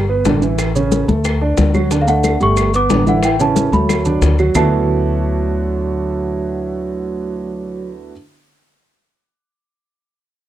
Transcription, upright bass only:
0, 0, Header, 1, 2, 480
1, 0, Start_track
1, 0, Key_signature, 2, "major"
1, 0, Tempo, 330761
1, 852, Time_signature, 4, 2, 24, 8
1, 15216, End_track
2, 0, Start_track
2, 0, Title_t, "Upright bass"
2, 0, Program_c, 0, 32
2, 0, Note_on_c, 0, 31, 75
2, 322, Note_off_c, 0, 31, 0
2, 369, Note_on_c, 0, 33, 73
2, 1490, Note_off_c, 0, 33, 0
2, 1573, Note_on_c, 0, 38, 85
2, 2243, Note_off_c, 0, 38, 0
2, 2291, Note_on_c, 0, 38, 85
2, 3411, Note_off_c, 0, 38, 0
2, 3498, Note_on_c, 0, 31, 78
2, 4166, Note_off_c, 0, 31, 0
2, 4201, Note_on_c, 0, 33, 75
2, 5325, Note_off_c, 0, 33, 0
2, 5403, Note_on_c, 0, 38, 77
2, 6078, Note_off_c, 0, 38, 0
2, 6115, Note_on_c, 0, 38, 65
2, 6548, Note_off_c, 0, 38, 0
2, 6602, Note_on_c, 0, 38, 78
2, 11757, Note_off_c, 0, 38, 0
2, 15216, End_track
0, 0, End_of_file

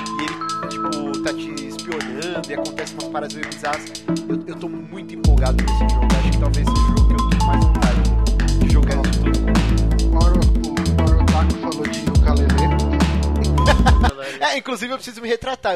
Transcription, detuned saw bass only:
0, 0, Header, 1, 2, 480
1, 0, Start_track
1, 0, Key_signature, 0, "minor"
1, 0, Tempo, 431655
1, 71, Time_signature, 4, 2, 24, 8
1, 15674, End_track
2, 0, Start_track
2, 0, Title_t, "Detuned saw bass"
2, 0, Program_c, 0, 39
2, 5831, Note_on_c, 0, 33, 96
2, 7256, Note_off_c, 0, 33, 0
2, 7271, Note_on_c, 0, 33, 93
2, 7736, Note_off_c, 0, 33, 0
2, 7751, Note_on_c, 0, 33, 98
2, 9176, Note_off_c, 0, 33, 0
2, 9191, Note_on_c, 0, 31, 96
2, 9656, Note_off_c, 0, 31, 0
2, 9669, Note_on_c, 0, 33, 96
2, 11095, Note_off_c, 0, 33, 0
2, 11111, Note_on_c, 0, 33, 95
2, 11576, Note_off_c, 0, 33, 0
2, 12071, Note_on_c, 0, 40, 99
2, 12571, Note_off_c, 0, 40, 0
2, 12571, Note_on_c, 0, 39, 99
2, 12776, Note_off_c, 0, 39, 0
2, 13509, Note_on_c, 0, 38, 98
2, 14935, Note_off_c, 0, 38, 0
2, 14949, Note_on_c, 0, 38, 94
2, 15415, Note_off_c, 0, 38, 0
2, 15429, Note_on_c, 0, 38, 99
2, 15674, Note_off_c, 0, 38, 0
2, 15674, End_track
0, 0, End_of_file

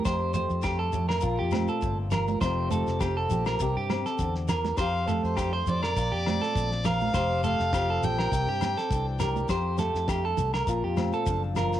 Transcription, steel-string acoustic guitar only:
0, 0, Header, 1, 3, 480
1, 0, Start_track
1, 0, Key_signature, -1, "major"
1, 0, Tempo, 589971
1, 46, Time_signature, 4, 2, 24, 8
1, 9594, End_track
2, 0, Start_track
2, 0, Title_t, "Steel-string acoustic guitar"
2, 0, Program_c, 0, 25
2, 0, Note_on_c, 0, 60, 54
2, 41, Note_on_c, 0, 41, 66
2, 48, Note_on_c, 0, 67, 64
2, 286, Note_off_c, 0, 60, 0
2, 289, Note_on_c, 0, 57, 58
2, 513, Note_off_c, 0, 41, 0
2, 516, Note_on_c, 0, 43, 63
2, 748, Note_off_c, 0, 43, 0
2, 751, Note_on_c, 0, 45, 62
2, 983, Note_off_c, 0, 57, 0
2, 983, Note_off_c, 0, 67, 0
2, 990, Note_on_c, 0, 46, 65
2, 999, Note_on_c, 0, 65, 55
2, 1000, Note_off_c, 0, 45, 0
2, 1238, Note_on_c, 0, 60, 56
2, 1482, Note_on_c, 0, 45, 63
2, 1723, Note_off_c, 0, 45, 0
2, 1726, Note_on_c, 0, 43, 52
2, 1961, Note_off_c, 0, 46, 0
2, 1963, Note_off_c, 0, 43, 0
2, 1966, Note_off_c, 0, 65, 0
2, 1966, Note_on_c, 0, 41, 67
2, 1971, Note_on_c, 0, 53, 57
2, 1973, Note_off_c, 0, 60, 0
2, 1976, Note_on_c, 0, 57, 58
2, 1981, Note_on_c, 0, 60, 59
2, 1986, Note_on_c, 0, 67, 59
2, 2200, Note_off_c, 0, 57, 0
2, 2210, Note_on_c, 0, 57, 59
2, 2445, Note_off_c, 0, 53, 0
2, 2454, Note_on_c, 0, 53, 64
2, 2455, Note_off_c, 0, 60, 0
2, 2458, Note_on_c, 0, 60, 57
2, 2685, Note_off_c, 0, 67, 0
2, 2695, Note_on_c, 0, 67, 57
2, 2905, Note_off_c, 0, 57, 0
2, 2907, Note_off_c, 0, 53, 0
2, 2907, Note_off_c, 0, 67, 0
2, 2930, Note_off_c, 0, 41, 0
2, 2940, Note_on_c, 0, 48, 61
2, 2943, Note_on_c, 0, 67, 60
2, 3185, Note_off_c, 0, 60, 0
2, 3185, Note_on_c, 0, 60, 49
2, 3409, Note_off_c, 0, 48, 0
2, 3413, Note_on_c, 0, 50, 58
2, 3653, Note_off_c, 0, 50, 0
2, 3655, Note_on_c, 0, 52, 52
2, 3871, Note_off_c, 0, 67, 0
2, 3894, Note_off_c, 0, 52, 0
2, 3904, Note_on_c, 0, 67, 63
2, 4143, Note_off_c, 0, 60, 0
2, 4146, Note_on_c, 0, 57, 59
2, 4377, Note_on_c, 0, 43, 61
2, 4615, Note_off_c, 0, 43, 0
2, 4622, Note_on_c, 0, 45, 56
2, 4832, Note_off_c, 0, 67, 0
2, 4833, Note_off_c, 0, 57, 0
2, 4857, Note_off_c, 0, 45, 0
2, 4860, Note_on_c, 0, 46, 62
2, 5100, Note_on_c, 0, 60, 56
2, 5574, Note_on_c, 0, 43, 58
2, 5813, Note_off_c, 0, 43, 0
2, 5816, Note_off_c, 0, 46, 0
2, 5820, Note_on_c, 0, 41, 69
2, 5828, Note_on_c, 0, 67, 66
2, 6055, Note_off_c, 0, 60, 0
2, 6059, Note_on_c, 0, 57, 58
2, 6297, Note_on_c, 0, 53, 64
2, 6301, Note_on_c, 0, 60, 60
2, 6533, Note_off_c, 0, 67, 0
2, 6543, Note_on_c, 0, 67, 58
2, 6748, Note_off_c, 0, 53, 0
2, 6748, Note_off_c, 0, 57, 0
2, 6751, Note_off_c, 0, 67, 0
2, 6767, Note_on_c, 0, 48, 68
2, 6774, Note_on_c, 0, 67, 61
2, 6775, Note_off_c, 0, 41, 0
2, 7026, Note_off_c, 0, 60, 0
2, 7026, Note_on_c, 0, 60, 52
2, 7250, Note_off_c, 0, 48, 0
2, 7261, Note_on_c, 0, 52, 61
2, 7266, Note_on_c, 0, 62, 56
2, 7481, Note_off_c, 0, 67, 0
2, 7490, Note_on_c, 0, 67, 53
2, 7704, Note_off_c, 0, 67, 0
2, 7709, Note_off_c, 0, 52, 0
2, 7712, Note_off_c, 0, 62, 0
2, 7724, Note_on_c, 0, 41, 70
2, 7730, Note_on_c, 0, 67, 72
2, 7971, Note_off_c, 0, 60, 0
2, 7974, Note_on_c, 0, 57, 53
2, 8204, Note_off_c, 0, 41, 0
2, 8208, Note_on_c, 0, 43, 61
2, 8445, Note_off_c, 0, 43, 0
2, 8449, Note_on_c, 0, 45, 54
2, 8662, Note_off_c, 0, 67, 0
2, 8665, Note_off_c, 0, 57, 0
2, 8689, Note_off_c, 0, 45, 0
2, 8689, Note_on_c, 0, 46, 72
2, 8696, Note_on_c, 0, 65, 67
2, 8929, Note_on_c, 0, 60, 61
2, 9168, Note_on_c, 0, 53, 61
2, 9173, Note_on_c, 0, 62, 53
2, 9402, Note_off_c, 0, 65, 0
2, 9412, Note_on_c, 0, 65, 58
2, 9594, Note_off_c, 0, 46, 0
2, 9594, Note_off_c, 0, 53, 0
2, 9594, Note_off_c, 0, 60, 0
2, 9594, Note_off_c, 0, 62, 0
2, 9594, Note_off_c, 0, 65, 0
2, 9594, End_track
3, 0, Start_track
3, 0, Title_t, "Muted steel-string acoustic guitar strokes"
3, 3898, Note_on_c, 9, 29, 65
3, 3980, Note_off_c, 9, 29, 0
3, 4865, Note_on_c, 9, 29, 60
3, 4946, Note_off_c, 9, 29, 0
3, 9594, End_track
0, 0, End_of_file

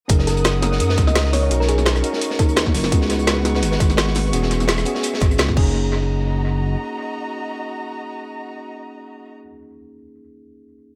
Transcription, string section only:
0, 0, Header, 1, 2, 480
1, 0, Start_track
1, 0, Tempo, 352941
1, 131, Time_signature, 4, 2, 24, 8
1, 14896, End_track
2, 0, Start_track
2, 0, Title_t, "String section"
2, 0, Program_c, 0, 48
2, 133, Note_on_c, 0, 78, 68
2, 133, Note_on_c, 0, 87, 86
2, 135, Note_on_c, 0, 70, 79
2, 2033, Note_off_c, 0, 78, 0
2, 2033, Note_off_c, 0, 87, 0
2, 2049, Note_on_c, 0, 75, 66
2, 2050, Note_on_c, 0, 85, 86
2, 3935, Note_off_c, 0, 70, 0
2, 3951, Note_off_c, 0, 75, 0
2, 3965, Note_on_c, 0, 78, 68
2, 3966, Note_on_c, 0, 71, 76
2, 5869, Note_off_c, 0, 71, 0
2, 5869, Note_off_c, 0, 78, 0
2, 5887, Note_on_c, 0, 68, 75
2, 5889, Note_on_c, 0, 76, 71
2, 7516, Note_off_c, 0, 85, 0
2, 7552, Note_off_c, 0, 68, 0
2, 7553, Note_off_c, 0, 76, 0
2, 7575, Note_on_c, 0, 82, 82
2, 7577, Note_on_c, 0, 66, 74
2, 7577, Note_on_c, 0, 75, 68
2, 12687, Note_off_c, 0, 82, 0
2, 12688, Note_off_c, 0, 66, 0
2, 12688, Note_off_c, 0, 75, 0
2, 14896, End_track
0, 0, End_of_file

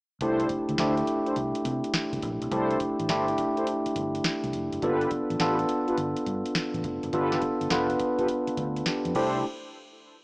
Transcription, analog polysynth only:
0, 0, Header, 1, 2, 480
1, 0, Start_track
1, 0, Key_signature, 0, "major"
1, 0, Tempo, 576923
1, 172, Time_signature, 4, 2, 24, 8
1, 8519, End_track
2, 0, Start_track
2, 0, Title_t, "Analog polysynth"
2, 0, Program_c, 0, 90
2, 171, Note_on_c, 0, 62, 90
2, 173, Note_on_c, 0, 64, 85
2, 175, Note_on_c, 0, 69, 84
2, 177, Note_on_c, 0, 72, 98
2, 399, Note_off_c, 0, 62, 0
2, 400, Note_off_c, 0, 64, 0
2, 400, Note_off_c, 0, 69, 0
2, 401, Note_off_c, 0, 72, 0
2, 651, Note_on_c, 0, 62, 78
2, 652, Note_on_c, 0, 64, 68
2, 654, Note_on_c, 0, 69, 69
2, 656, Note_on_c, 0, 72, 85
2, 787, Note_off_c, 0, 62, 0
2, 788, Note_off_c, 0, 64, 0
2, 788, Note_off_c, 0, 69, 0
2, 789, Note_off_c, 0, 72, 0
2, 1049, Note_on_c, 0, 62, 79
2, 1051, Note_on_c, 0, 64, 71
2, 1053, Note_on_c, 0, 69, 76
2, 1055, Note_on_c, 0, 72, 89
2, 1120, Note_off_c, 0, 62, 0
2, 1120, Note_off_c, 0, 64, 0
2, 1122, Note_off_c, 0, 69, 0
2, 1123, Note_off_c, 0, 72, 0
2, 2090, Note_on_c, 0, 62, 90
2, 2093, Note_on_c, 0, 64, 77
2, 2093, Note_on_c, 0, 69, 81
2, 2095, Note_on_c, 0, 72, 100
2, 2318, Note_off_c, 0, 62, 0
2, 2319, Note_off_c, 0, 64, 0
2, 2319, Note_off_c, 0, 69, 0
2, 2320, Note_off_c, 0, 72, 0
2, 2569, Note_on_c, 0, 62, 69
2, 2571, Note_on_c, 0, 64, 69
2, 2573, Note_on_c, 0, 69, 64
2, 2573, Note_on_c, 0, 72, 81
2, 2706, Note_off_c, 0, 62, 0
2, 2707, Note_off_c, 0, 64, 0
2, 2708, Note_off_c, 0, 69, 0
2, 2708, Note_off_c, 0, 72, 0
2, 2969, Note_on_c, 0, 62, 76
2, 2971, Note_on_c, 0, 64, 69
2, 2972, Note_on_c, 0, 69, 74
2, 2974, Note_on_c, 0, 72, 89
2, 3040, Note_off_c, 0, 62, 0
2, 3040, Note_off_c, 0, 64, 0
2, 3041, Note_off_c, 0, 69, 0
2, 3042, Note_off_c, 0, 72, 0
2, 4010, Note_on_c, 0, 65, 88
2, 4011, Note_on_c, 0, 67, 85
2, 4014, Note_on_c, 0, 69, 77
2, 4014, Note_on_c, 0, 71, 99
2, 4238, Note_off_c, 0, 65, 0
2, 4238, Note_off_c, 0, 67, 0
2, 4240, Note_off_c, 0, 69, 0
2, 4240, Note_off_c, 0, 71, 0
2, 4490, Note_on_c, 0, 65, 73
2, 4492, Note_on_c, 0, 67, 69
2, 4493, Note_on_c, 0, 69, 74
2, 4495, Note_on_c, 0, 71, 86
2, 4627, Note_off_c, 0, 65, 0
2, 4628, Note_off_c, 0, 67, 0
2, 4628, Note_off_c, 0, 69, 0
2, 4629, Note_off_c, 0, 71, 0
2, 4888, Note_on_c, 0, 65, 86
2, 4889, Note_on_c, 0, 67, 71
2, 4891, Note_on_c, 0, 69, 74
2, 4892, Note_on_c, 0, 71, 90
2, 4959, Note_off_c, 0, 65, 0
2, 4960, Note_off_c, 0, 67, 0
2, 4960, Note_off_c, 0, 69, 0
2, 4961, Note_off_c, 0, 71, 0
2, 5930, Note_on_c, 0, 65, 93
2, 5931, Note_on_c, 0, 67, 80
2, 5934, Note_on_c, 0, 69, 85
2, 5936, Note_on_c, 0, 71, 102
2, 6158, Note_off_c, 0, 65, 0
2, 6159, Note_off_c, 0, 67, 0
2, 6160, Note_off_c, 0, 69, 0
2, 6161, Note_off_c, 0, 71, 0
2, 6409, Note_on_c, 0, 65, 76
2, 6412, Note_on_c, 0, 67, 65
2, 6413, Note_on_c, 0, 69, 67
2, 6415, Note_on_c, 0, 71, 84
2, 6546, Note_off_c, 0, 65, 0
2, 6547, Note_off_c, 0, 67, 0
2, 6548, Note_off_c, 0, 69, 0
2, 6549, Note_off_c, 0, 71, 0
2, 6809, Note_on_c, 0, 65, 83
2, 6810, Note_on_c, 0, 67, 73
2, 6812, Note_on_c, 0, 69, 77
2, 6814, Note_on_c, 0, 71, 88
2, 6879, Note_off_c, 0, 65, 0
2, 6880, Note_off_c, 0, 67, 0
2, 6881, Note_off_c, 0, 69, 0
2, 6882, Note_off_c, 0, 71, 0
2, 7608, Note_on_c, 0, 62, 82
2, 7611, Note_on_c, 0, 64, 81
2, 7613, Note_on_c, 0, 69, 82
2, 7616, Note_on_c, 0, 72, 99
2, 7803, Note_off_c, 0, 62, 0
2, 7805, Note_off_c, 0, 64, 0
2, 7805, Note_off_c, 0, 69, 0
2, 7807, Note_off_c, 0, 72, 0
2, 8519, End_track
0, 0, End_of_file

